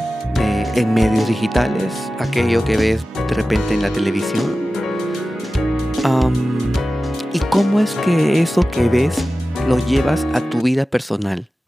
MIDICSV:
0, 0, Header, 1, 7, 480
1, 0, Start_track
1, 0, Tempo, 800000
1, 217, Time_signature, 4, 2, 24, 8
1, 6375, End_track
2, 0, Start_track
2, 0, Title_t, "Vibraphone"
2, 0, Program_c, 0, 11
2, 0, Note_on_c, 0, 77, 96
2, 241, Note_on_c, 0, 78, 101
2, 243, Note_off_c, 0, 77, 0
2, 712, Note_on_c, 0, 80, 78
2, 723, Note_off_c, 0, 78, 0
2, 1641, Note_off_c, 0, 80, 0
2, 2145, Note_on_c, 0, 63, 88
2, 2382, Note_on_c, 0, 65, 100
2, 2388, Note_off_c, 0, 63, 0
2, 3076, Note_off_c, 0, 65, 0
2, 3105, Note_on_c, 0, 66, 98
2, 3211, Note_off_c, 0, 66, 0
2, 3343, Note_on_c, 0, 63, 96
2, 3834, Note_off_c, 0, 63, 0
2, 3834, Note_on_c, 0, 61, 88
2, 4761, Note_off_c, 0, 61, 0
2, 5980, Note_on_c, 0, 63, 94
2, 6375, Note_off_c, 0, 63, 0
2, 6375, End_track
3, 0, Start_track
3, 0, Title_t, "Grand piano"
3, 0, Program_c, 1, 0
3, 0, Control_c, 1, 64, 127
3, 0, Note_on_c, 1, 51, 66
3, 0, Note_on_c, 1, 58, 60
3, 0, Note_on_c, 1, 63, 57
3, 0, Note_on_c, 1, 66, 55
3, 0, Note_on_c, 1, 72, 68
3, 0, Note_on_c, 1, 73, 87
3, 0, Note_on_c, 1, 75, 73
3, 181, Note_off_c, 1, 51, 0
3, 183, Note_off_c, 1, 58, 0
3, 186, Note_off_c, 1, 63, 0
3, 187, Note_off_c, 1, 66, 0
3, 190, Note_off_c, 1, 75, 0
3, 215, Note_on_c, 1, 49, 96
3, 218, Note_on_c, 1, 59, 82
3, 221, Note_on_c, 1, 63, 82
3, 224, Note_on_c, 1, 66, 87
3, 225, Control_c, 1, 64, 0
3, 227, Note_off_c, 1, 72, 0
3, 227, Note_off_c, 1, 73, 0
3, 229, Note_on_c, 1, 73, 106
3, 341, Control_c, 1, 64, 127
3, 575, Note_off_c, 1, 49, 0
3, 577, Note_off_c, 1, 59, 0
3, 579, Note_off_c, 1, 63, 0
3, 580, Note_off_c, 1, 66, 0
3, 583, Note_off_c, 1, 73, 0
3, 596, Note_on_c, 1, 49, 69
3, 601, Note_on_c, 1, 59, 66
3, 607, Note_on_c, 1, 63, 73
3, 611, Note_on_c, 1, 66, 66
3, 612, Note_on_c, 1, 71, 83
3, 912, Note_off_c, 1, 49, 0
3, 914, Note_off_c, 1, 59, 0
3, 917, Note_off_c, 1, 63, 0
3, 920, Note_off_c, 1, 66, 0
3, 920, Note_off_c, 1, 71, 0
3, 928, Note_on_c, 1, 49, 83
3, 932, Note_on_c, 1, 59, 73
3, 934, Note_on_c, 1, 63, 71
3, 941, Note_on_c, 1, 66, 72
3, 943, Note_on_c, 1, 73, 93
3, 1388, Note_off_c, 1, 49, 0
3, 1390, Note_off_c, 1, 59, 0
3, 1391, Note_off_c, 1, 63, 0
3, 1394, Note_off_c, 1, 66, 0
3, 1395, Note_off_c, 1, 73, 0
3, 1413, Note_on_c, 1, 49, 75
3, 1417, Note_on_c, 1, 59, 62
3, 1421, Note_on_c, 1, 63, 64
3, 1425, Note_on_c, 1, 66, 70
3, 1427, Note_on_c, 1, 70, 75
3, 1655, Note_off_c, 1, 49, 0
3, 1657, Note_off_c, 1, 59, 0
3, 1659, Note_off_c, 1, 63, 0
3, 1661, Note_off_c, 1, 66, 0
3, 1662, Note_off_c, 1, 70, 0
3, 1664, Control_c, 1, 64, 0
3, 1783, Control_c, 1, 64, 127
3, 1888, Note_on_c, 1, 51, 72
3, 1889, Note_on_c, 1, 63, 60
3, 1890, Note_on_c, 1, 66, 67
3, 1895, Note_on_c, 1, 67, 63
3, 1900, Note_on_c, 1, 71, 60
3, 1901, Note_on_c, 1, 73, 82
3, 2115, Note_off_c, 1, 63, 0
3, 2120, Note_off_c, 1, 51, 0
3, 2121, Note_off_c, 1, 66, 0
3, 2123, Note_on_c, 1, 56, 100
3, 2124, Note_off_c, 1, 67, 0
3, 2124, Note_on_c, 1, 63, 85
3, 2126, Note_off_c, 1, 71, 0
3, 2127, Note_off_c, 1, 73, 0
3, 2130, Note_on_c, 1, 66, 90
3, 2135, Note_on_c, 1, 70, 79
3, 2136, Note_on_c, 1, 71, 106
3, 2145, Control_c, 1, 64, 0
3, 2245, Control_c, 1, 64, 127
3, 2490, Note_off_c, 1, 56, 0
3, 2490, Note_off_c, 1, 63, 0
3, 2493, Note_off_c, 1, 66, 0
3, 2496, Note_off_c, 1, 70, 0
3, 2496, Note_off_c, 1, 71, 0
3, 2517, Note_on_c, 1, 56, 70
3, 2522, Note_on_c, 1, 63, 70
3, 2528, Note_on_c, 1, 54, 66
3, 2533, Note_on_c, 1, 70, 71
3, 2533, Note_on_c, 1, 73, 83
3, 2832, Note_off_c, 1, 56, 0
3, 2835, Note_off_c, 1, 63, 0
3, 2838, Note_off_c, 1, 54, 0
3, 2840, Note_off_c, 1, 70, 0
3, 2841, Note_off_c, 1, 73, 0
3, 2844, Note_on_c, 1, 56, 81
3, 2847, Note_on_c, 1, 63, 72
3, 2851, Note_on_c, 1, 54, 70
3, 2854, Note_on_c, 1, 70, 73
3, 2858, Note_on_c, 1, 71, 66
3, 2898, Note_on_c, 1, 73, 87
3, 2907, Note_off_c, 1, 71, 0
3, 3305, Note_off_c, 1, 56, 0
3, 3307, Note_off_c, 1, 63, 0
3, 3309, Note_off_c, 1, 54, 0
3, 3310, Note_off_c, 1, 70, 0
3, 3328, Note_on_c, 1, 56, 65
3, 3331, Note_on_c, 1, 63, 61
3, 3333, Note_off_c, 1, 73, 0
3, 3334, Note_on_c, 1, 66, 60
3, 3338, Note_on_c, 1, 70, 60
3, 3342, Note_on_c, 1, 73, 76
3, 4015, Note_off_c, 1, 56, 0
3, 4017, Note_off_c, 1, 63, 0
3, 4018, Note_off_c, 1, 66, 0
3, 4020, Note_off_c, 1, 70, 0
3, 4022, Note_off_c, 1, 73, 0
3, 4045, Note_on_c, 1, 49, 100
3, 4052, Note_on_c, 1, 61, 85
3, 4053, Note_on_c, 1, 63, 84
3, 4056, Note_on_c, 1, 66, 86
3, 4064, Control_c, 1, 64, 0
3, 4064, Note_on_c, 1, 71, 107
3, 4166, Control_c, 1, 64, 127
3, 4410, Note_off_c, 1, 49, 0
3, 4414, Note_off_c, 1, 61, 0
3, 4414, Note_off_c, 1, 63, 0
3, 4416, Note_off_c, 1, 66, 0
3, 4420, Note_off_c, 1, 71, 0
3, 4439, Note_on_c, 1, 49, 95
3, 4444, Note_on_c, 1, 61, 87
3, 4450, Note_on_c, 1, 63, 80
3, 4454, Note_on_c, 1, 66, 86
3, 4456, Note_on_c, 1, 70, 98
3, 4753, Note_off_c, 1, 49, 0
3, 4756, Note_off_c, 1, 61, 0
3, 4759, Note_off_c, 1, 63, 0
3, 4761, Note_off_c, 1, 66, 0
3, 4762, Note_off_c, 1, 70, 0
3, 4774, Note_on_c, 1, 49, 97
3, 4779, Note_on_c, 1, 61, 87
3, 4784, Note_on_c, 1, 63, 91
3, 4786, Note_on_c, 1, 66, 90
3, 4789, Note_on_c, 1, 73, 107
3, 5231, Note_off_c, 1, 49, 0
3, 5233, Note_off_c, 1, 61, 0
3, 5236, Note_off_c, 1, 63, 0
3, 5237, Note_off_c, 1, 66, 0
3, 5238, Note_off_c, 1, 73, 0
3, 5246, Note_on_c, 1, 49, 77
3, 5251, Note_on_c, 1, 61, 70
3, 5258, Note_on_c, 1, 63, 72
3, 5261, Note_on_c, 1, 66, 67
3, 5265, Note_on_c, 1, 71, 87
3, 5492, Note_off_c, 1, 49, 0
3, 5494, Note_off_c, 1, 61, 0
3, 5498, Note_off_c, 1, 63, 0
3, 5499, Note_off_c, 1, 66, 0
3, 5501, Note_off_c, 1, 71, 0
3, 5504, Control_c, 1, 64, 0
3, 5627, Control_c, 1, 64, 127
3, 5727, Note_on_c, 1, 52, 70
3, 5730, Note_on_c, 1, 59, 72
3, 5733, Note_on_c, 1, 66, 70
3, 5738, Note_on_c, 1, 67, 74
3, 5740, Note_on_c, 1, 74, 82
3, 5960, Note_off_c, 1, 52, 0
3, 5961, Note_off_c, 1, 59, 0
3, 5963, Note_off_c, 1, 66, 0
3, 5965, Note_off_c, 1, 67, 0
3, 5966, Note_off_c, 1, 74, 0
3, 5972, Note_on_c, 1, 51, 96
3, 5979, Note_on_c, 1, 58, 91
3, 5979, Note_on_c, 1, 65, 88
3, 5983, Note_on_c, 1, 66, 90
3, 5984, Control_c, 1, 64, 0
3, 5987, Note_on_c, 1, 73, 107
3, 6105, Control_c, 1, 64, 127
3, 6334, Note_off_c, 1, 51, 0
3, 6337, Note_off_c, 1, 58, 0
3, 6338, Note_off_c, 1, 65, 0
3, 6340, Note_off_c, 1, 66, 0
3, 6342, Note_off_c, 1, 73, 0
3, 6375, End_track
4, 0, Start_track
4, 0, Title_t, "String section"
4, 0, Program_c, 2, 48
4, 0, Note_on_c, 2, 49, 75
4, 0, Note_on_c, 2, 51, 76
4, 0, Note_on_c, 2, 58, 66
4, 0, Note_on_c, 2, 63, 85
4, 196, Note_off_c, 2, 58, 0
4, 196, Note_off_c, 2, 63, 0
4, 197, Note_off_c, 2, 51, 0
4, 210, Note_on_c, 2, 56, 68
4, 210, Note_on_c, 2, 66, 78
4, 217, Note_on_c, 2, 59, 68
4, 1639, Note_off_c, 2, 56, 0
4, 1639, Note_off_c, 2, 66, 0
4, 1642, Note_off_c, 2, 59, 0
4, 1652, Note_on_c, 2, 59, 61
4, 1652, Note_on_c, 2, 63, 70
4, 1653, Note_on_c, 2, 55, 62
4, 2114, Note_off_c, 2, 49, 0
4, 2129, Note_off_c, 2, 59, 0
4, 2130, Note_off_c, 2, 55, 0
4, 2130, Note_off_c, 2, 63, 0
4, 2135, Note_on_c, 2, 59, 71
4, 2136, Note_on_c, 2, 51, 78
4, 2138, Note_on_c, 2, 68, 82
4, 2139, Note_on_c, 2, 56, 65
4, 4037, Note_off_c, 2, 51, 0
4, 4055, Note_on_c, 2, 49, 78
4, 5473, Note_off_c, 2, 68, 0
4, 5474, Note_off_c, 2, 56, 0
4, 5481, Note_off_c, 2, 49, 0
4, 5504, Note_on_c, 2, 62, 67
4, 5506, Note_on_c, 2, 55, 62
4, 5507, Note_on_c, 2, 64, 74
4, 5952, Note_off_c, 2, 59, 0
4, 5975, Note_off_c, 2, 62, 0
4, 5977, Note_off_c, 2, 55, 0
4, 5977, Note_off_c, 2, 64, 0
4, 5978, Note_on_c, 2, 51, 74
4, 5981, Note_on_c, 2, 49, 73
4, 5981, Note_on_c, 2, 58, 66
4, 5984, Note_on_c, 2, 63, 91
4, 6375, Note_off_c, 2, 49, 0
4, 6375, Note_off_c, 2, 51, 0
4, 6375, Note_off_c, 2, 58, 0
4, 6375, Note_off_c, 2, 63, 0
4, 6375, End_track
5, 0, Start_track
5, 0, Title_t, "Fingered electric bass"
5, 0, Program_c, 3, 33
5, 145, Note_on_c, 3, 35, 82
5, 224, Note_off_c, 3, 35, 0
5, 224, Note_on_c, 3, 37, 97
5, 429, Note_off_c, 3, 37, 0
5, 1342, Note_on_c, 3, 49, 86
5, 1413, Note_off_c, 3, 49, 0
5, 1431, Note_on_c, 3, 42, 90
5, 1556, Note_off_c, 3, 42, 0
5, 1582, Note_on_c, 3, 37, 94
5, 1653, Note_off_c, 3, 37, 0
5, 1670, Note_on_c, 3, 39, 85
5, 1795, Note_off_c, 3, 39, 0
5, 1908, Note_on_c, 3, 35, 78
5, 2062, Note_off_c, 3, 35, 0
5, 2062, Note_on_c, 3, 37, 75
5, 2133, Note_off_c, 3, 37, 0
5, 2143, Note_on_c, 3, 32, 103
5, 2348, Note_off_c, 3, 32, 0
5, 3338, Note_on_c, 3, 34, 103
5, 3545, Note_off_c, 3, 34, 0
5, 3739, Note_on_c, 3, 35, 85
5, 3811, Note_off_c, 3, 35, 0
5, 3985, Note_on_c, 3, 35, 85
5, 4062, Note_off_c, 3, 35, 0
5, 4062, Note_on_c, 3, 37, 97
5, 4267, Note_off_c, 3, 37, 0
5, 5274, Note_on_c, 3, 41, 101
5, 5474, Note_off_c, 3, 41, 0
5, 5515, Note_on_c, 3, 40, 103
5, 5715, Note_off_c, 3, 40, 0
5, 5755, Note_on_c, 3, 37, 83
5, 5955, Note_off_c, 3, 37, 0
5, 5986, Note_on_c, 3, 39, 99
5, 6189, Note_off_c, 3, 39, 0
5, 6375, End_track
6, 0, Start_track
6, 0, Title_t, "Muted fingered electric bass strokes"
6, 3592, Note_on_c, 9, 29, 41
6, 3652, Note_off_c, 9, 29, 0
6, 6375, End_track
7, 0, Start_track
7, 0, Title_t, "Drums"
7, 123, Note_on_c, 9, 42, 50
7, 183, Note_off_c, 9, 42, 0
7, 212, Note_on_c, 9, 42, 91
7, 217, Note_on_c, 9, 36, 113
7, 224, Note_on_c, 9, 64, 76
7, 272, Note_off_c, 9, 42, 0
7, 277, Note_off_c, 9, 36, 0
7, 284, Note_off_c, 9, 64, 0
7, 383, Note_on_c, 9, 38, 39
7, 443, Note_off_c, 9, 38, 0
7, 452, Note_on_c, 9, 42, 61
7, 457, Note_on_c, 9, 63, 70
7, 512, Note_off_c, 9, 42, 0
7, 517, Note_off_c, 9, 63, 0
7, 599, Note_on_c, 9, 42, 51
7, 612, Note_on_c, 9, 36, 96
7, 617, Note_on_c, 9, 63, 68
7, 659, Note_off_c, 9, 42, 0
7, 672, Note_off_c, 9, 36, 0
7, 677, Note_off_c, 9, 63, 0
7, 694, Note_on_c, 9, 42, 90
7, 710, Note_on_c, 9, 38, 113
7, 754, Note_off_c, 9, 42, 0
7, 770, Note_off_c, 9, 38, 0
7, 849, Note_on_c, 9, 62, 29
7, 909, Note_off_c, 9, 62, 0
7, 927, Note_on_c, 9, 42, 61
7, 938, Note_on_c, 9, 63, 65
7, 939, Note_on_c, 9, 36, 94
7, 987, Note_off_c, 9, 42, 0
7, 998, Note_off_c, 9, 63, 0
7, 999, Note_off_c, 9, 36, 0
7, 1076, Note_on_c, 9, 42, 54
7, 1084, Note_on_c, 9, 64, 61
7, 1136, Note_off_c, 9, 42, 0
7, 1144, Note_off_c, 9, 64, 0
7, 1171, Note_on_c, 9, 62, 34
7, 1172, Note_on_c, 9, 42, 72
7, 1231, Note_off_c, 9, 62, 0
7, 1232, Note_off_c, 9, 42, 0
7, 1336, Note_on_c, 9, 62, 29
7, 1339, Note_on_c, 9, 38, 35
7, 1396, Note_off_c, 9, 62, 0
7, 1399, Note_off_c, 9, 38, 0
7, 1405, Note_on_c, 9, 42, 68
7, 1465, Note_off_c, 9, 42, 0
7, 1556, Note_on_c, 9, 42, 51
7, 1616, Note_off_c, 9, 42, 0
7, 1644, Note_on_c, 9, 42, 75
7, 1669, Note_on_c, 9, 38, 109
7, 1704, Note_off_c, 9, 42, 0
7, 1729, Note_off_c, 9, 38, 0
7, 1808, Note_on_c, 9, 62, 29
7, 1868, Note_off_c, 9, 62, 0
7, 1890, Note_on_c, 9, 42, 60
7, 1899, Note_on_c, 9, 64, 66
7, 1950, Note_off_c, 9, 42, 0
7, 1959, Note_off_c, 9, 64, 0
7, 2040, Note_on_c, 9, 42, 48
7, 2100, Note_off_c, 9, 42, 0
7, 2133, Note_on_c, 9, 49, 105
7, 2134, Note_on_c, 9, 36, 112
7, 2193, Note_off_c, 9, 49, 0
7, 2194, Note_off_c, 9, 36, 0
7, 2366, Note_on_c, 9, 42, 64
7, 2426, Note_off_c, 9, 42, 0
7, 2514, Note_on_c, 9, 42, 51
7, 2574, Note_off_c, 9, 42, 0
7, 2611, Note_on_c, 9, 42, 92
7, 2627, Note_on_c, 9, 38, 112
7, 2671, Note_off_c, 9, 42, 0
7, 2687, Note_off_c, 9, 38, 0
7, 2847, Note_on_c, 9, 42, 59
7, 2907, Note_off_c, 9, 42, 0
7, 2996, Note_on_c, 9, 42, 55
7, 3056, Note_off_c, 9, 42, 0
7, 3087, Note_on_c, 9, 42, 78
7, 3147, Note_off_c, 9, 42, 0
7, 3238, Note_on_c, 9, 42, 39
7, 3259, Note_on_c, 9, 38, 36
7, 3298, Note_off_c, 9, 42, 0
7, 3319, Note_off_c, 9, 38, 0
7, 3322, Note_on_c, 9, 42, 79
7, 3331, Note_on_c, 9, 36, 96
7, 3382, Note_off_c, 9, 42, 0
7, 3391, Note_off_c, 9, 36, 0
7, 3475, Note_on_c, 9, 42, 52
7, 3535, Note_off_c, 9, 42, 0
7, 3563, Note_on_c, 9, 42, 74
7, 3588, Note_on_c, 9, 38, 113
7, 3623, Note_off_c, 9, 42, 0
7, 3648, Note_off_c, 9, 38, 0
7, 3729, Note_on_c, 9, 36, 97
7, 3789, Note_off_c, 9, 36, 0
7, 3808, Note_on_c, 9, 42, 61
7, 3868, Note_off_c, 9, 42, 0
7, 3958, Note_on_c, 9, 42, 49
7, 4018, Note_off_c, 9, 42, 0
7, 4045, Note_on_c, 9, 42, 98
7, 4054, Note_on_c, 9, 36, 127
7, 4105, Note_off_c, 9, 42, 0
7, 4114, Note_off_c, 9, 36, 0
7, 4216, Note_on_c, 9, 38, 35
7, 4276, Note_off_c, 9, 38, 0
7, 4284, Note_on_c, 9, 42, 60
7, 4344, Note_off_c, 9, 42, 0
7, 4432, Note_on_c, 9, 42, 52
7, 4449, Note_on_c, 9, 36, 94
7, 4492, Note_off_c, 9, 42, 0
7, 4509, Note_off_c, 9, 36, 0
7, 4524, Note_on_c, 9, 42, 93
7, 4540, Note_on_c, 9, 38, 118
7, 4584, Note_off_c, 9, 42, 0
7, 4600, Note_off_c, 9, 38, 0
7, 4763, Note_on_c, 9, 42, 62
7, 4823, Note_off_c, 9, 42, 0
7, 4914, Note_on_c, 9, 42, 55
7, 4974, Note_off_c, 9, 42, 0
7, 5009, Note_on_c, 9, 42, 78
7, 5069, Note_off_c, 9, 42, 0
7, 5171, Note_on_c, 9, 36, 91
7, 5231, Note_off_c, 9, 36, 0
7, 5243, Note_on_c, 9, 42, 80
7, 5303, Note_off_c, 9, 42, 0
7, 5392, Note_on_c, 9, 42, 46
7, 5452, Note_off_c, 9, 42, 0
7, 5479, Note_on_c, 9, 42, 72
7, 5505, Note_on_c, 9, 38, 122
7, 5539, Note_off_c, 9, 42, 0
7, 5565, Note_off_c, 9, 38, 0
7, 5638, Note_on_c, 9, 42, 37
7, 5698, Note_off_c, 9, 42, 0
7, 5734, Note_on_c, 9, 42, 65
7, 5794, Note_off_c, 9, 42, 0
7, 5883, Note_on_c, 9, 42, 50
7, 5943, Note_off_c, 9, 42, 0
7, 5977, Note_on_c, 9, 42, 92
7, 5980, Note_on_c, 9, 36, 115
7, 6037, Note_off_c, 9, 42, 0
7, 6040, Note_off_c, 9, 36, 0
7, 6213, Note_on_c, 9, 42, 67
7, 6273, Note_off_c, 9, 42, 0
7, 6375, End_track
0, 0, End_of_file